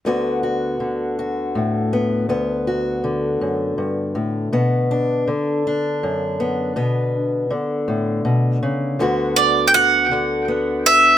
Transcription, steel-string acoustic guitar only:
\new Staff \with { instrumentName = "Steel-string acoustic guitar" } { \clef bass \time 6/8 \key d \major \tempo 4. = 54 << { <d b fis'>8 fis'4 fis'4 b8 | b8 fis'2~ fis'8 | b8 d'4 d'4 b8 | b2. |
<d b fis'>4 fis'4 b4 | } \\ { d,4 d4 a,4 | d,4 d8 fis,8 g,8 a,8 | b,4 d4 fis,4 | b,4 d8 a,8 b,8 cis8 |
d,4. d4. | } >> }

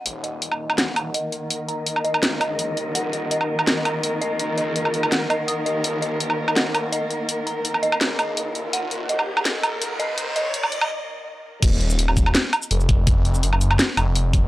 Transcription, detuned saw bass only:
\new Staff \with { instrumentName = "Detuned saw bass" } { \clef bass \time 4/4 \key ees \minor \tempo 4 = 166 ees,,2. r4 | r2 des,4. ees,,8 | ees,,2. f,,4~ | f,,8 des,4. r4. ees,8 |
ees,,2. r4 | r2 des,4. ees,,8 | ees,,2. des,4~ | des,4 ees,,4 r2 |
ees,,2 r4 f,,4~ | f,,4 ges,,4 r8 f,,4. | }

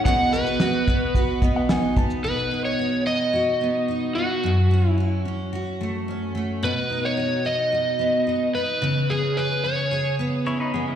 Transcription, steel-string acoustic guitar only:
\new Staff \with { instrumentName = "Steel-string acoustic guitar" } { \time 4/4 \key b \mixolydian \tempo 4 = 110 <b, fis'>8 b8 fis'8 b8 fis'8 b8 dis'8 b8 | b,8 dis'8 fis'8 dis'8 fis'8 b8 dis'8 b8 | fis,8 cis'8 fis'8 cis'8 fis'8 a8 cis'8 a8 | b,8 dis'8 fis'8 dis'8 fis'8 b8 dis'8 b8 |
cis8 cis'8 gis'8 cis'8 gis'8 b8 cis'8 b8 | }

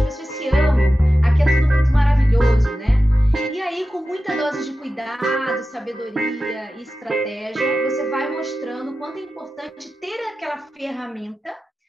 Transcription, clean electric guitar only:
\new Staff \with { instrumentName = "Clean electric guitar" } { \time 4/4 \key c \minor \tempo 4 = 64 r8 <ees' g' c''>16 <ees' g' c''>16 r8 <ees' g' c''>16 <ees' g' c''>16 r8 <ees' aes' c''>16 <ees' aes' c''>16 r8 <ees' aes' c''>16 r16 | r8 <ees' g' c''>16 <ees' g' c''>16 r8 <ees' g' c''>16 <ees' g' c''>16 r8 <ees' aes' c''>16 <ees' aes' c''>16 r8 <ees' aes' c''>16 r16 | <ees' g' c''>1 | }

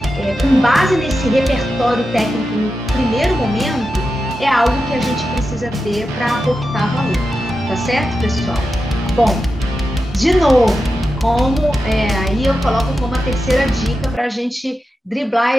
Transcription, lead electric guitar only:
\new Staff \with { instrumentName = "Lead electric guitar" } { \time 4/4 \key d \minor \tempo 4 = 85 f''16 c''4. c''4~ c''16 d'8 r8 | a''8 a''16 g''8 a''4 a''8. a''8 r8 | r8. d'''16 c'''16 d'''16 c'''16 a''16 c'''16 a''16 g''16 a''16 gis''16 g''16 d''8 | r1 |
r1 | }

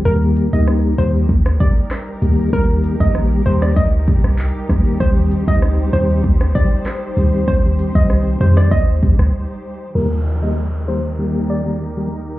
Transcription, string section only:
\new Staff \with { instrumentName = "String section" } { \time 4/4 \key ees \major \tempo 4 = 97 << { bes'1~ | bes'1 | c''1~ | c''1 |
bes'1 | } \\ { <g ees' g'>1~ | <g ees' g'>1~ | <g ees' g'>1~ | <g ees' g'>1 |
<ees ees' g'>1 | } >> }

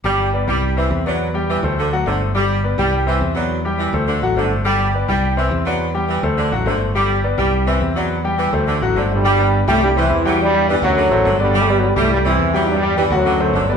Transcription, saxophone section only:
\new Staff \with { instrumentName = "Saxophone section" } { \clef bass \time 4/4 \key g \major \tempo 4 = 209 g4. g4 e4 fis8~ | fis4 e4 d4 d4 | g4. g4 e4 fis8~ | fis4 e4 d4 d4 |
g4. g4 e4 fis8~ | fis4 e4 d4 d4 | g4. g4 e4 fis8~ | fis4 e4 d4 d4 |
g4. g4 e4 fis8~ | fis4 e4 d4 d4 | g4. g4 e4 fis8~ | fis4 e4 d4 d4 | }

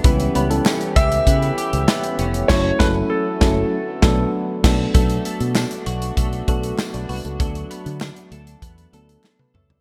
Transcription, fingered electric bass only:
\new Staff \with { instrumentName = "Fingered electric bass" } { \clef bass \time 4/4 \key b \minor \tempo 4 = 98 cis,8 cis,8 r8 cis,8 cis8 r16 cis,16 r8 eis,,8 | fis,,8 fis,,8 r8 fis,,8 r8 b,,8 r8 b,,8 | b,,8 r16 b,8 r16 b,,8 b,,8 b,,8 r16 b,,16 c,16 cis,16 | d,8 r16 d8 r16 d,8 e,8 d,8 r8 cis,8 | }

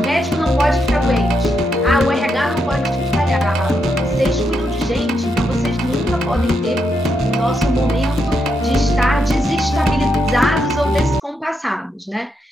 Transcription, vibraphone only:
\new Staff \with { instrumentName = "Vibraphone" } { \time 4/4 \key f \mixolydian \tempo 4 = 214 ees''8 r8 f''4 f''4 g''4 | f''8 d''4. bes'4. ees''8~ | ees''8 r8 f''4 f''4 g''4 | ees''8 d''4. c''4. r8 |
r1 | r2. r8 ees''8~ | ees''8. e''16 f''4 f''4 r8 e''8~ | e''4 g''4 f''4. f''8~ |
f''8 r8 g''4 g''4 bes''8 g''8~ | g''8 r8 a''4 a''4 bes''8 d''8 | }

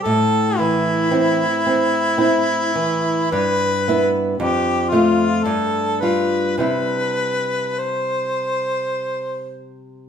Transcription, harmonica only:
\new Staff \with { instrumentName = "Harmonica" } { \time 3/4 \key c \major \tempo 4 = 54 a'8 e'2~ e'8 | b'8. r16 g'8 f'8 a'8 b'8 | b'4 c''4. r8 | }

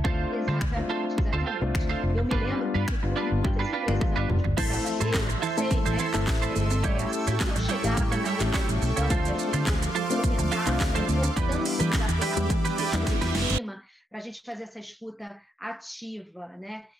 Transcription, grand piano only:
\new Staff \with { instrumentName = "Grand piano" } { \time 4/4 \key a \minor \tempo 4 = 106 << { r1 | r4. a''8 g''4 f''8 d''8 | r1 | r1 |
r1 | r1 | } \\ { <a c' d' f'>8. r8 <a c' d' f'>4 r8 <a c' d' f'>8. r8 | <g b d' f'>8. r8 <g b d' f'>4 r8 <g b d' f'>8. r8 | <a c' e' a'>4~ <a c' e' a'>16 r8 <a c' e' a'>8. r16 <a c' e' a'>8. r8 | <a cis' e' g'>4~ <a cis' e' g'>16 r8 <a cis' e' g'>8. r16 <a cis' e' g'>8. r8 |
<a c' d' f'>4~ <a c' d' f'>16 r8 <a c' d' f'>8. r16 <a c' d' f'>8. r8 | <g b d' e'>4~ <g b d' e'>16 r8 <g b d' g'>8. r16 <g b d' e'>8. r8 | } >> }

